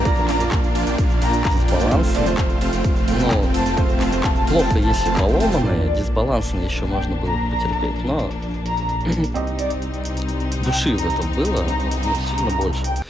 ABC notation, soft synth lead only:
X:1
M:4/4
L:1/16
Q:1/4=129
K:Bb
V:1 name="Soft synth lead"
b2 b z6 z b3 z3 | z2 d z8 g z2 a2 | z4 a a z a z a3 z2 g g | z2 d z8 g z2 b2 |
b2 b z6 z b3 z3 | z2 d z8 g z2 b2 | z4 b b z b z b3 z2 g g |]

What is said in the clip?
этого будут дисбалансные, но плохо, если поломанные, дисбалансные еще можно было потерпеть, но души в этом было ну, сильно больше.